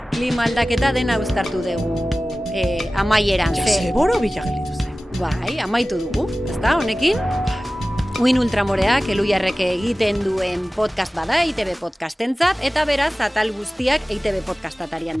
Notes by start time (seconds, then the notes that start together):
0.13 snare
0.30 snare
0.46 B4, snare
0.62 mid tom
0.75 B1 B3 D4, kick, closed hi-hat, low conga
0.81 F#4 A4
0.96 closed hi-hat
1.11 closed hi-hat, muted conga, high conga
1.18 E5
1.25 D5, closed hi-hat, high conga
1.30 muted fingered electric bass stroke, kick
1.44 cross-stick, closed hi-hat, muted conga
1.63 closed hi-hat
1.70 E5
1.78 A1, closed hi-hat, muted conga, high conga
1.95 closed hi-hat, low conga
2.12 E5, kick, closed hi-hat, muted conga
2.30 cross-stick, closed hi-hat
2.45 closed hi-hat, muted conga, high conga
2.63 kick, closed hi-hat, high conga
2.78 D5, cross-stick, closed hi-hat, muted conga
2.97 C#2, closed hi-hat
3.12 A1, closed hi-hat, muted conga, low conga
3.31 closed hi-hat
3.43 B1 C#4 D4, kick, closed hi-hat, muted conga, low conga
3.48 F#4 A4 F#5
3.65 closed hi-hat
3.79 closed hi-hat, muted conga, high conga
3.97 muted fingered electric bass stroke, closed hi-hat, high conga
4.13 cross-stick, closed hi-hat, muted conga
4.31 closed hi-hat
4.45 D2, closed hi-hat, muted conga, high conga
4.63 closed hi-hat, low conga
4.80 kick, closed hi-hat, muted conga
4.98 closed hi-hat
5.13 B1, closed hi-hat, muted conga, high conga
5.31 B2, kick, closed hi-hat, high conga
5.46 cross-stick, closed hi-hat, muted conga
5.65 closed hi-hat
5.80 B4, closed hi-hat, muted conga, low conga
5.99 closed hi-hat
6.10 B3 D4, low conga
6.14 G1 F#4 A4, kick, closed hi-hat
6.33 closed hi-hat
6.47 closed hi-hat, muted conga, high conga
6.62 D5, closed hi-hat, high conga
6.66 muted fingered electric bass stroke, kick
6.80 E5, cross-stick, closed hi-hat, muted conga
6.99 closed hi-hat
7.13 F#1 F#5, closed hi-hat, high conga
7.31 cross-stick, closed hi-hat, low conga
7.47 B5, kick, closed hi-hat, muted conga
7.66 closed hi-hat
7.80 A1, closed hi-hat, muted conga, high conga
7.98 G2, kick, closed hi-hat, high conga
8.13 cross-stick, closed hi-hat, muted conga
8.33 G1, closed hi-hat
8.47 F#1, closed hi-hat, muted conga, low conga
8.67 closed hi-hat
8.78 B3 D4, low conga
8.82 G1 F#4 A4, kick, closed hi-hat
9.00 closed hi-hat
9.15 closed hi-hat, muted conga, high conga
9.32 muted fingered electric bass stroke, closed hi-hat, high conga
9.47 cross-stick, closed hi-hat
9.67 closed hi-hat
9.80 G2, open hi-hat, muted conga, high conga
9.99 cross-stick, closed hi-hat, low conga
10.14 kick, closed hi-hat, muted conga
10.33 closed hi-hat
10.48 D2 A5, closed hi-hat, muted conga, high conga
10.66 G2, kick, closed hi-hat, high conga
10.81 F#5, muted conga
10.85 snare
11.14 F#5, mid tom, muted conga, low conga
11.33 floor tom